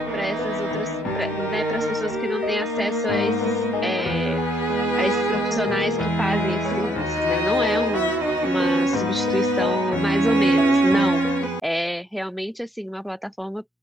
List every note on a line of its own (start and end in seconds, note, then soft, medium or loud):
0.00 1.01 G#2 medium
0.00 0.39 B3 soft
0.00 1.01 D#4 medium
0.00 1.07 G#4 soft
0.00 1.07 D#5 soft
0.06 1.04 E3 medium
0.06 0.39 A#3 soft
0.06 1.04 E4 medium
0.39 0.91 B3 medium
0.71 1.04 D#3 soft
1.05 3.04 G2 medium
1.05 2.12 D#3 medium
1.05 2.10 D#4 medium
1.05 1.58 G4 medium
1.39 1.95 A#4 soft
1.57 2.09 A#4 medium
1.75 2.29 A#3 soft
2.09 4.05 A#3 medium
2.09 2.58 G4 medium
2.09 2.62 A#4 soft
2.09 4.04 A#4 medium
2.43 2.94 D#5 medium
2.60 3.07 D#4 medium
2.77 3.08 A#3 soft
3.08 4.03 G#2 medium
3.08 4.08 D#4 medium
3.41 3.92 B3 medium
3.73 4.02 G#4 soft
3.73 4.02 D#5 soft
4.04 5.95 E2 medium
4.04 5.52 B3 medium
4.04 6.00 G#4 medium
4.04 5.51 B4 medium
4.38 4.89 G#4 soft
4.70 5.21 G#3 soft
5.03 5.54 G#4 soft
5.35 5.86 G#3 soft
5.50 5.99 A#3 medium
5.50 6.01 A#4 medium
5.67 5.99 B2 soft
5.97 6.94 E2 medium
5.97 6.72 G#3 medium
5.97 6.96 E4 medium
5.97 6.72 G#4 medium
6.33 6.84 G#3 medium
6.64 6.93 G#4 soft
6.64 6.94 C#5 soft
6.70 6.95 B3 medium
6.70 6.98 B4 medium
6.96 8.90 D#2 medium
6.96 7.97 D#4 medium
6.96 7.48 F#4 medium
6.96 7.95 D#5 medium
7.28 7.82 F#4 soft
7.46 7.97 G#4 medium
7.62 8.15 B3 soft
7.94 8.22 E4 medium
7.94 8.47 F#4 medium
7.94 8.96 F#4 medium
7.94 8.19 E5 medium
8.21 8.47 D#4 medium
8.21 8.47 D#5 medium
8.27 8.80 D#5 medium
8.45 8.96 C#4 medium
8.45 8.96 C#5 medium
8.59 8.93 B3 soft
8.93 9.89 G#2 medium
8.93 9.94 B3 medium
8.93 9.93 D#4 medium
8.93 9.92 B4 medium
9.28 9.79 B3 medium
9.61 9.89 G#4 soft
9.61 9.89 D#5 soft
9.92 10.88 E2 medium
9.92 11.44 C#4 loud
9.92 10.39 E4 medium
9.92 11.45 C#5 medium
10.25 10.78 B3 soft
10.40 10.93 F#4 medium
10.58 10.88 G#4 soft
10.58 10.88 E5 soft
10.91 11.60 F2 medium
10.91 11.41 F4 medium
11.24 11.60 B3 soft
11.42 11.60 B3 medium
11.42 11.60 G#4 medium
11.42 11.60 B4 medium